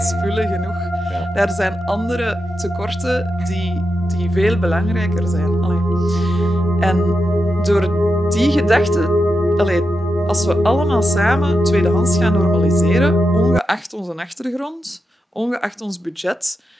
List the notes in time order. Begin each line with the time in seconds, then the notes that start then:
Already playing: F2 F3 F5
3.09 F2 F3 F4
3.73 G#4
5.95 D#5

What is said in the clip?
spullen genoeg. Ja. Daar zijn andere tekorten die, die veel belangrijker zijn. Allee. En door die gedachte... Allee, als we allemaal samen tweedehands gaan normaliseren, ongeacht onze achtergrond, ongeacht ons budget,